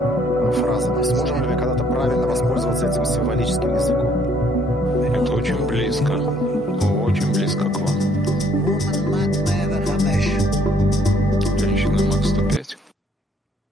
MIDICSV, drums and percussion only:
0, 0, Header, 1, 2, 480
1, 0, Start_track
1, 0, Tempo, 530973
1, 396, Time_signature, 4, 2, 24, 8
1, 11359, End_track
2, 0, Start_track
2, 0, Title_t, "Drums"
2, 6155, Note_on_c, 9, 69, 66
2, 6246, Note_off_c, 9, 69, 0
2, 6395, Note_on_c, 9, 63, 43
2, 6485, Note_off_c, 9, 63, 0
2, 6515, Note_on_c, 9, 69, 52
2, 6605, Note_off_c, 9, 69, 0
2, 6635, Note_on_c, 9, 69, 67
2, 6725, Note_off_c, 9, 69, 0
2, 6755, Note_on_c, 9, 63, 46
2, 6846, Note_off_c, 9, 63, 0
2, 6996, Note_on_c, 9, 69, 52
2, 7086, Note_off_c, 9, 69, 0
2, 7116, Note_on_c, 9, 63, 46
2, 7116, Note_on_c, 9, 69, 64
2, 7206, Note_off_c, 9, 63, 0
2, 7206, Note_off_c, 9, 69, 0
2, 7236, Note_on_c, 9, 69, 36
2, 7327, Note_off_c, 9, 69, 0
2, 7476, Note_on_c, 9, 63, 45
2, 7476, Note_on_c, 9, 69, 50
2, 7566, Note_off_c, 9, 63, 0
2, 7566, Note_off_c, 9, 69, 0
2, 7596, Note_on_c, 9, 69, 65
2, 7687, Note_off_c, 9, 69, 0
2, 7836, Note_on_c, 9, 63, 47
2, 7926, Note_off_c, 9, 63, 0
2, 7957, Note_on_c, 9, 69, 55
2, 8047, Note_off_c, 9, 69, 0
2, 8077, Note_on_c, 9, 69, 68
2, 8168, Note_off_c, 9, 69, 0
2, 8197, Note_on_c, 9, 63, 45
2, 8287, Note_off_c, 9, 63, 0
2, 8437, Note_on_c, 9, 69, 54
2, 8527, Note_off_c, 9, 69, 0
2, 8557, Note_on_c, 9, 63, 48
2, 8557, Note_on_c, 9, 69, 73
2, 8647, Note_off_c, 9, 63, 0
2, 8647, Note_off_c, 9, 69, 0
2, 8916, Note_on_c, 9, 63, 47
2, 8916, Note_on_c, 9, 69, 55
2, 9007, Note_off_c, 9, 63, 0
2, 9007, Note_off_c, 9, 69, 0
2, 9036, Note_on_c, 9, 69, 70
2, 9126, Note_off_c, 9, 69, 0
2, 9156, Note_on_c, 9, 69, 37
2, 9246, Note_off_c, 9, 69, 0
2, 9276, Note_on_c, 9, 63, 46
2, 9366, Note_off_c, 9, 63, 0
2, 9397, Note_on_c, 9, 69, 54
2, 9487, Note_off_c, 9, 69, 0
2, 9516, Note_on_c, 9, 69, 67
2, 9606, Note_off_c, 9, 69, 0
2, 9636, Note_on_c, 9, 63, 47
2, 9726, Note_off_c, 9, 63, 0
2, 9876, Note_on_c, 9, 69, 54
2, 9966, Note_off_c, 9, 69, 0
2, 9995, Note_on_c, 9, 63, 47
2, 9995, Note_on_c, 9, 69, 70
2, 10085, Note_off_c, 9, 63, 0
2, 10085, Note_off_c, 9, 69, 0
2, 10355, Note_on_c, 9, 63, 44
2, 10355, Note_on_c, 9, 69, 54
2, 10445, Note_off_c, 9, 63, 0
2, 10445, Note_off_c, 9, 69, 0
2, 10474, Note_on_c, 9, 69, 69
2, 10564, Note_off_c, 9, 69, 0
2, 10714, Note_on_c, 9, 63, 45
2, 10805, Note_off_c, 9, 63, 0
2, 10834, Note_on_c, 9, 69, 56
2, 10924, Note_off_c, 9, 69, 0
2, 10953, Note_on_c, 9, 69, 70
2, 11044, Note_off_c, 9, 69, 0
2, 11074, Note_on_c, 9, 63, 45
2, 11074, Note_on_c, 9, 69, 36
2, 11164, Note_off_c, 9, 63, 0
2, 11164, Note_off_c, 9, 69, 0
2, 11315, Note_on_c, 9, 69, 56
2, 11359, Note_off_c, 9, 69, 0
2, 11359, End_track
0, 0, End_of_file